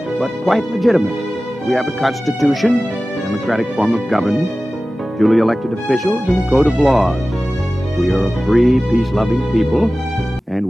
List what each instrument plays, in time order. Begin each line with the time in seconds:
Already playing: analog synth pad D#3
0.05 analog synth pad B2 G#3 D#4 G#4, upright piano B2 B3 D#4 G#4 B4, violin section B4
0.31 upright piano B3 D#4 G#4 B4
0.45 violin section B4
0.57 upright piano B3 D#4 G#4 A#4
0.84 upright piano B3 D#4 G#4 B4, violin section B4
1.09 upright piano B3 D#4 G#4 B4
1.36 upright piano B3 D#4 G#4 B4
1.61 upright piano B3 D#4 G#4 C#5, violin section G5
1.87 upright piano B2 B3 D4 G4 A#4, analog synth pad D3 G3 D4 G4
1.94 upright piano B4
2.14 violin section F#5
2.39 upright piano B3 D4 G4 C#5
2.54 violin section E5
2.65 upright piano B3 D4 G4 B4
2.91 upright piano B3 D4 G4 B4, violin section D5
3.16 upright piano B3 D4 G4 D5, violin section C#5
3.42 upright piano B3 D4 G4 C#5, violin section B4
3.69 upright piano B3 D4 G4 B4, violin section D5
3.95 upright piano B3 D4 G4 B4, violin section B4
4.19 upright piano B2 B3 D#4 G#4 B4, analog synth pad D#3 G#3 D#4 G#4, violin section D#5
4.47 upright piano B3 D#4 G#4 C#5
4.73 upright piano B3 D#4 G#4 A#4
4.99 upright piano B3 D#4 G#4 C#5
5.25 upright piano B3 D#4 G#4 B4
5.50 upright piano B3 D#4 G#4 B4
5.77 upright piano B3 D#4 G#4 B4, violin section G#5
6.03 upright piano B3 D#4 G#4 C#5
6.27 picked electric bass B1, upright piano B2 C#4 D#4 F#4 B4, analog synth pad C#3 F#3 B3 C#4 F#4, violin section F#5
6.54 upright piano C#4 D#4 F#4 B4
6.67 picked electric bass B1, violin section E5
6.80 upright piano C#4 D#4 F#4 B4
7.06 picked electric bass B1, upright piano C#4 D#4 F#4 B4, violin section D#5
7.32 upright piano C#4 D#4 F#4 A#4, violin section C#5
7.58 picked electric bass F#1, upright piano C#4 D#4 F#4 G#4
7.84 upright piano C#4 D#4 F#4 B4, violin section D#5
8.10 picked electric bass A#1, upright piano C#4 D#4 F#4 G#4
8.36 picked electric bass B1, upright piano B2 B3 D#4 G#4 B4, analog synth pad B2 D#3 G#3 G#4, violin section B4
8.62 upright piano B3 D#4 G#4 B4
8.74 picked electric bass B1, violin section B4
8.88 upright piano B3 D#4 G#4 B4
9.14 picked electric bass B1, upright piano B3 D#4 G#4 A#4, violin section B4
9.40 upright piano B3 D#4 G#4 B4
9.66 picked electric bass D#2, upright piano B3 D#4 G#4 A#4
9.93 upright piano B3 D#4 G#4 B4, violin section G5
10.17 picked electric bass B1, upright piano B2 B3 D4 G4 B4, analog synth pad D3 G3 D4 G4